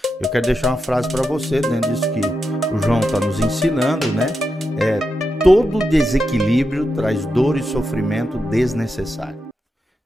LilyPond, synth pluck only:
\new Staff \with { instrumentName = "Synth pluck" } { \time 4/4 \key c \minor \tempo 4 = 151 c''8 ees''8 d''8 ees''4 ees''8 d''4 | c''8 ees''8 d''8 ees''4 ees''8 d''8 c''8 | c''8 ees''8 d''8 ees''4 ees''8 d''4 | c''8 ees''8 d''8 ees''4 ees''8 d''8 c''8 |
c''2. r4 | r1 | }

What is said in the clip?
Eu quero deixar uma frase para você, dentro disso que o João está nos ensinando, né? É, todo desequilíbrio traz dor e sofrimento desnecessário.